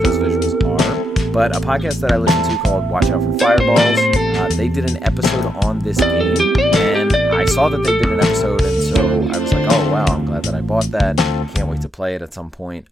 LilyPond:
<<
  \new Staff \with { instrumentName = "Lead electric guitar" } { \time 4/4 \key a \minor \tempo 4 = 81 a'2~ a'8 r4. | r8 d''16 c''16 d''16 c''16 a'8 r2 | d''16 a'16 g'16 d''16 a'16 g'16 d''16 a'16 g'8 a'4.~ | a'8 r2. r8 | }
  \new Staff \with { instrumentName = "String section" } { \time 4/4 \key a \minor r1 | r1 | r1 | <d' f' c''>16 r16 <d' c''>4 r2 r8 | }
  \new Staff \with { instrumentName = "Clean electric guitar" } { \time 4/4 \key a \minor r4 <g c' e' a'>8 r4. <g c' e' a'>8 r8 | r4 <g c' e' a'>8 r4. <g c' e' a'>8 r8 | r4 <g c' e' a'>8 r4. <g c' e' a'>8 r8 | r4 <c' f' a'>8 r4. <c' f' a'>8 r8 | }
  \new Staff \with { instrumentName = "Reed electric piano" } { \time 4/4 \key a \minor << { r2. a''8 e''8 | r1 | r1 | r1 | } \\ { <b c' e' g'>1 | <b c' e' g'>1 | <b c' e' g'>1 | <a c' e' f'>1 | } >> }
  \new Staff \with { instrumentName = "Fingered electric bass" } { \clef bass \time 4/4 \key a \minor e,8. a,,8 r16 a,,4~ a,,16 e,8. a,,8 | a,,8 r16 a,8. a,,8 e,8. a,,8. a,,8 | e,8. a,,8 r16 a,,4~ a,,16 e,16 a,,16 b,,16 c,16 d,16 | d,8 r16 d8. d,8 a,,8. d,8. d,8 | }
  \new DrumStaff \with { instrumentName = "Drums" } \drummode { \time 4/4 <hh bd>8 hh16 bd16 <hh sn>8 <hh bd sn>8 hh8 hh16 bd16 <hh sn>16 sn16 <hh bd>8 | <hh bd>8 hh16 bd16 <hh sn>8 <hh bd>16 sn16 hh8 hh16 bd16 <hh sn>8 <hh bd>8 | <hh bd>8 hh16 bd16 <hh sn>8 <hh bd>8 <hh bd>8 hh16 bd16 <hh sn>8 <hho bd>8 | <hh bd>8 hh16 bd16 <hh sn>8 <hh bd>8 hh8 hh16 bd16 <hh sn>8 <hh bd>8 | }
>>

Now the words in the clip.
those visuals are. But a podcast that I listened to called Watch Out for Fireballs, uh, they did an episode on this game, and I saw that they did an episode, and so I was like, oh, wow, I'm glad that I bought that. Can't wait to play it at some point.